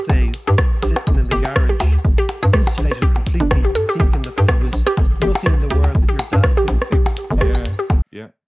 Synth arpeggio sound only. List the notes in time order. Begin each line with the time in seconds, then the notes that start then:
0.47 G4
0.82 G4
1.31 G4
1.69 G4
2.18 G4
2.53 G4
3.02 G4
3.40 D4
3.65 G4
3.75 A4
3.89 G4
4.00 G4
4.38 G4
4.87 G4
5.22 G4
5.70 G4
6.09 G4
6.57 G4
6.92 G4
7.41 G4
7.79 G4